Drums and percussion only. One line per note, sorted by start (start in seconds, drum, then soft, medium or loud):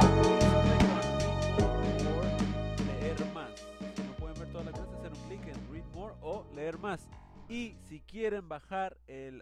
0.01 closed hi-hat medium
0.23 closed hi-hat soft
0.41 snare soft
0.41 closed hi-hat medium
0.64 snare soft
0.80 snare loud
0.80 closed hi-hat medium
1.02 closed hi-hat soft
1.20 closed hi-hat medium
1.42 closed hi-hat soft
1.59 kick loud
1.59 closed hi-hat medium
1.83 snare soft
1.99 snare soft
1.99 closed hi-hat medium
2.23 snare soft
2.39 snare loud
2.39 closed hi-hat medium
2.78 snare medium
2.78 closed hi-hat medium
3.01 snare soft
3.17 snare medium
3.17 closed hi-hat medium
3.57 closed hi-hat medium
3.80 snare soft
3.96 snare loud
3.96 closed hi-hat medium
4.18 kick medium
4.36 closed hi-hat medium
4.59 snare soft
4.75 kick loud
4.75 closed hi-hat medium
5.15 open hi-hat medium
5.38 snare soft
5.54 snare loud
5.54 closed hi-hat medium
5.76 kick medium
5.94 kick medium
5.94 closed hi-hat medium
6.33 closed hi-hat medium
6.55 closed hi-hat soft
6.72 snare medium
6.72 closed hi-hat medium
7.12 kick medium
7.12 closed hi-hat medium
7.35 snare soft
7.51 closed hi-hat medium
7.73 closed hi-hat soft